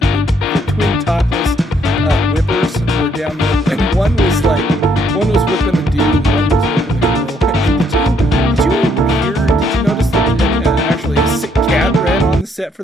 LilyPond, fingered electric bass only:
\new Staff \with { instrumentName = "Fingered electric bass" } { \clef bass \time 4/4 \key g \dorian \tempo 4 = 116 g,,8 g,,16 r8 g,,8 r16 bes,,8 r8. f,,16 g,,16 f,,16 | g,,8 g,,16 r8 bes,,8 r8. g,,16 r8. bes,,16 f,,16 | g,,8 g,,16 r8 g,,8 r16 bes,,8 r8. f,,16 g,,16 f,,16 | g,,8 g,,16 r8 bes,,8 r8. g,,16 r8. bes,,16 bes,,16 |
c,8 c,16 r8 c,8 r16 d,8 r8. bes,,16 a,,16 bes,,16 | c,8 c,16 r8 d,8 r8. c,16 r8. d,16 f,,16 | }